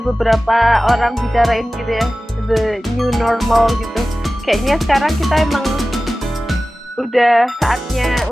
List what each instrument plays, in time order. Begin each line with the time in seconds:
Already playing: synth bell C#6
0.05 analog synth bass A1
0.33 kick, snare
0.61 analog synth bass G#1
0.75 synth bell B5
0.89 grand piano A3 C#4 G#4 B4, synth bell G#5, kick, snare, closed hi-hat
1.17 analog synth bass A1, grand piano A3 C#4 G#4 B4, synth bell B5, closed hi-hat
1.45 synth bell C#6, kick, snare, closed hi-hat
1.73 analog synth bass A1, grand piano A3 C#4 G#4 B4, closed hi-hat
2.01 synth bell E6, kick, snare, closed hi-hat
2.29 analog synth bass A1, closed hi-hat
2.57 kick, snare, closed hi-hat
2.85 analog synth bass G#1, snare, closed hi-hat
2.99 synth bell D6
3.13 grand piano G#3 D4 E4 B4, synth bell G#5, kick, snare, closed hi-hat, shaker
3.27 shaker
3.41 analog synth bass E1, synth bell B5, snare, open hi-hat, shaker
3.55 grand piano G#3 D4 E4 B4, shaker
3.69 synth bell C#6, kick, snare, closed hi-hat, shaker
3.83 grand piano G#3 D4 E4 B4, shaker
3.97 analog synth bass E1, snare, open hi-hat, shaker
4.11 shaker
4.25 synth bell D6, kick, snare, closed hi-hat, shaker
4.39 shaker
4.53 analog synth bass E1, snare, open hi-hat, shaker
4.67 snare, shaker
4.81 kick, snare, closed hi-hat, shaker
4.95 snare, shaker
5.09 analog synth bass D2, snare, open hi-hat, shaker
5.23 synth bell C#6, snare, shaker
5.37 grand piano G#3 D4 E4 D5, synth bell B5, kick, snare, closed hi-hat, shaker
5.51 snare, shaker
5.65 analog synth bass E1, grand piano G#3 D4 E4 B4, synth bell D6, snare, open hi-hat, shaker
5.79 snare, shaker
5.93 synth bell E6, snare, closed hi-hat, shaker
6.07 snare, shaker
6.21 analog synth bass E1, grand piano G#3 D4 E4 D5, open hi-hat, shaker
6.35 shaker
6.50 synth bell F#6, kick, snare
7.48 synth bell E6
7.62 grand piano E3 A3 B3 C#4 G#4, ambient pad C#5 G#5 B5, kick, closed hi-hat, crash, shaker
7.76 synth pluck F#4 F#5, shaker
7.90 analog synth bass A1, open hi-hat, shaker
8.04 grand piano E3 A3 B3 C#4 G#4, synth pluck E4 E5, shaker
8.18 synth pluck F#4 F#5, kick, clap, closed hi-hat, shaker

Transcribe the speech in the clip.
beberapa orang bicarain gitu ya the new normal gitu. Kayaknya sekarang kita emang udah saatnya